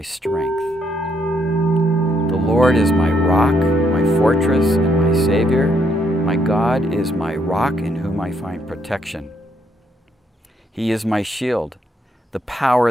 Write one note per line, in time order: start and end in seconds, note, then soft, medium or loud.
0.25 10.82 E2 medium
0.25 10.82 E3 medium
0.25 5.48 E3 medium
0.25 10.71 G4 medium
0.81 8.64 D4 medium
1.01 10.69 A3 medium
1.01 10.69 D4 medium
1.78 10.69 G4 medium
2.61 10.45 A4 medium
2.61 5.47 B4 medium
7.82 10.69 C5 medium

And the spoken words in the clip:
strength. The Lord is my rock, my fortress, and my Savior. My God is my rock in whom I find protection. He is my shield, the power